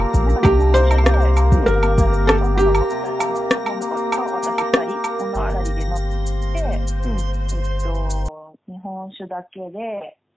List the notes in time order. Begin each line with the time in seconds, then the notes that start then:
Already playing: A#2 A#3 G4 A#6
0.00 A4
0.14 A#1 A#3, kick, cabasa
0.30 cabasa
0.43 C2 C3 G4, kick, cabasa, low woodblock
0.60 cabasa
0.74 A#3 C5, cabasa
0.91 cabasa, low woodblock
0.98 low woodblock
1.06 G4, cross-stick, cabasa, low woodblock
1.14 low woodblock
1.21 cabasa
1.36 A#3, cabasa, low woodblock
1.52 kick, cabasa
1.66 G1 G4 A#4, cabasa
1.83 cabasa, low woodblock
1.98 A#3, kick, cabasa
2.14 cabasa
2.27 G4 A4, cross-stick, cabasa, low woodblock
2.44 cabasa
2.58 A#3 G4, cabasa
2.75 cabasa, low woodblock
2.90 C3, cabasa
3.05 cabasa
3.20 A#3, cabasa, low woodblock
3.36 cabasa
3.51 G4, cross-stick, cabasa
3.66 cabasa, low woodblock
3.81 A#3, cabasa
3.97 cabasa
4.12 G4, cabasa, low woodblock
4.28 cabasa
4.43 A#3, cabasa
4.58 cabasa, low woodblock
4.73 G4, cross-stick, cabasa
4.89 cabasa
5.04 A#3, cabasa, low woodblock
5.19 cabasa
5.34 G1 C5 C6, cabasa
5.50 cabasa
5.65 cabasa
5.80 cabasa
5.96 cabasa
6.11 cabasa
6.26 cabasa
6.42 cabasa
6.57 cabasa
6.72 cabasa
6.87 cabasa
7.03 cabasa
7.18 cabasa
7.34 cabasa
7.49 cabasa
7.64 cabasa
7.79 cabasa
7.95 cabasa
8.10 cabasa
8.25 cabasa